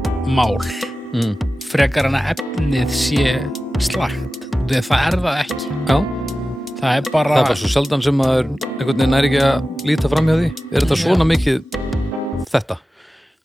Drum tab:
HH |x-xxx-x-x-x-x---|x-x-x-x-x-x-x---|x-x-x-x-x-x-x---|x-x-x-x-x-x-x---|
SD |----r-------r---|----r-------r---|----r-------r---|----r-------r---|
BD |o------o-o---o--|o--o---o-oo---o-|-------o------o-|---o---o-oo--o--|